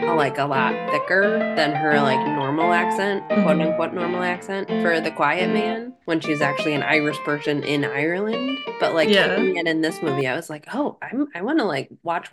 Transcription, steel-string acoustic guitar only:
Already playing: A#2 D#3 A#3 D#4 G4
0.18 F2
0.53 F3 A3 C4 F4
0.71 C4 F4
0.88 C3
1.22 F3 A3 C4 F4
1.56 F2
1.90 F3 A3 C4 F4
2.26 C3
2.59 F3 A3 C4 F4
2.95 D#3
3.29 D#3 A#3 D#4 G4
3.65 A#2
3.99 D#3 A#3 D#4 G4
4.17 D#4 G4
4.35 F2
4.68 F3 A3 C4 F4
4.85 C4 F4
5.03 C3
5.37 F3 A3 C4 F4
5.54 C4 F4
6.24 D5
6.41 C5
6.59 D#5
6.76 F5
6.93 D5
7.10 C5
7.28 A#4
7.45 A4
7.62 G4
7.81 A4
7.97 A#4
8.15 C5
8.33 C#5
8.49 D5
8.67 A#4
8.84 G4
9.03 A4
9.19 A#4
9.37 D4
9.89 G4
10.07 F4

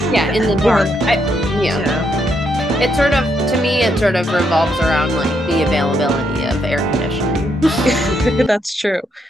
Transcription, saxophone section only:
0.00 B3 F4 A4
1.00 B3 F4 B4
1.69 B3 F4 A4
2.69 B3 F4 A4
3.38 C4 E4 F#4
4.38 C4 E4 F#4
5.08 D4 E4 A#4
6.08 D4 E4 A#4
6.77 B3 F4 A4
7.77 B3 F4 G4

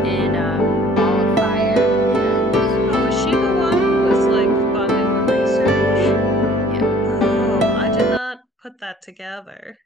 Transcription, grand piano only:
Already playing: G1 G2 G3 A3 B3 D4 A4
0.19 G3 A3 B3 D4 A4
0.58 G3 A3 B3 D4 A4
0.96 G3 A3 B3 D4 A4
1.36 G3 A3 B3 D4 E4
1.76 G3 A3 B3 D4 A4
2.14 G3 A3 B3 D4 A4
2.53 C2 C3 G3 A3 C4 E4 A4
2.94 G3 A3 C4 E4 A4
3.31 G3 A3 C4 E4 C5
3.71 G3 A3 C4 E4 G4
4.10 G3 A3 C4 E4 B4
4.50 G3 A3 C4 E4 A4
4.88 G3 A3 C4 E4 G4
5.27 G3 A3 C4 E4 A4
5.65 G1 G2 G3 A3 B3 D4 A4
6.04 G3 A3 B3 D4 E4
6.43 G3 A3 B3 D4 B4
6.81 G3 A3 B3 D4 A4
7.21 G3 A3 B3 D4 G4
7.61 G3 A3 B3 D4 G4
7.99 G3 A3 B3 D4 F4

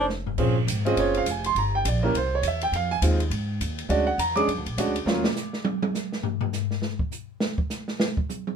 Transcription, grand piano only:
0.38 C4 C#4 F4 G#4
0.85 C4 C#4 F4 G#4 D#5
1.00 C#5
1.17 F5
1.30 G#5
1.46 C6
1.58 A#5
1.75 G5
1.88 D5
2.03 A#3 C#4 E4 G4 A#4
2.17 C5
2.35 C#5
2.48 E5
2.63 G5
2.76 F5
2.91 G#5
3.02 G#3 C4 D#4 F4
3.89 G#3 C#4 D4 F#4 D5
4.07 F#5
4.19 A#5
4.36 G#3 C#4 D4 G#4 D6
4.78 G#3 C#4 D4 F#4
5.06 F#3 A#3 C#4 F4

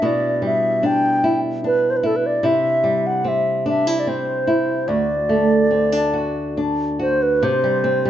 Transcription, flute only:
0.05 D5
0.46 E5
0.86 G5
1.67 B4
1.90 C5
1.97 B4
2.06 A4
2.16 B4
2.26 D5
2.46 E5
3.07 F#5
3.28 E5
3.69 E5
4.00 D5
4.08 C5
4.88 D5
7.01 C5
7.22 B4
7.44 C5

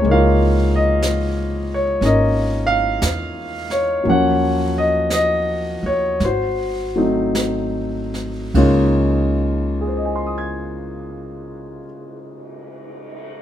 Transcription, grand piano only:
Already playing: C3 F4 A#4 C5 C#5 D#5
0.02 G#3 A#3
0.10 D#4 F4 A#4 F5
0.76 D#5
1.74 C#5
2.01 A#3 C#4 D#4 A#4 D#5
2.67 F5
3.71 C#5
4.03 F#3 A#3 C#4
4.08 F3 C#5 F#5
4.78 D#5
5.13 D#5
5.86 C#5
6.25 F#4 C5
6.96 F#3 A3 C4 D#4
8.55 C#3 G#3 A#3 D#4 F4 C#5
9.81 G#4
9.88 C5
9.97 D#5
10.05 G#5
10.16 C6
10.26 D#6
10.38 G#6

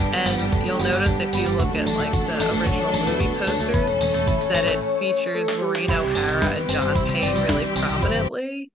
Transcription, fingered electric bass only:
0.26 G1
0.39 G1
0.53 G1
0.79 G1
0.93 G1
1.06 G1
1.33 G1
1.46 G1
1.60 D2
1.73 D2
1.86 A1
2.00 D2
2.13 A1
2.40 A1
2.53 A1
2.67 D2
2.94 A1
3.07 D2
3.20 D2
3.47 D2
3.60 D2
3.74 A1
3.87 E1
4.01 E1
4.14 E1
4.27 A1
4.54 A1
4.68 A1
5.88 C2
6.02 C2
6.15 G1
6.28 C2
6.42 G1
6.69 G1
6.82 G1
6.95 C2
7.22 G1
7.36 C2
7.49 C2
7.76 C2
7.89 C2
8.03 G1
8.16 G1

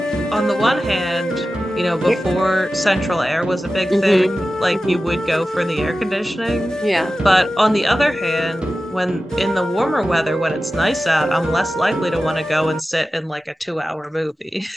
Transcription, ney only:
Already playing: D5
0.36 C5
0.84 C5
1.30 A#4
1.55 A4
2.02 C5
2.25 D5
2.31 C5
2.39 D5
3.68 D5
4.13 A#4
4.19 C5
4.25 A#4
4.39 A4
4.83 G4
5.07 A4
5.30 A4
5.35 G4
5.42 A4
5.77 F#4
6.46 D5
6.69 D5
6.94 C5
7.18 A#4
7.65 A4
7.82 C5
7.87 A#4
8.05 C5
8.12 A#4
8.53 A#4
8.59 A4
9.30 A#4
9.39 A4 A#4
9.78 A4
10.03 G4
10.73 D5
11.21 C5
11.43 A#4
11.92 A4
12.16 D5
12.22 C5
12.31 D5
12.56 C5
12.64 A#4

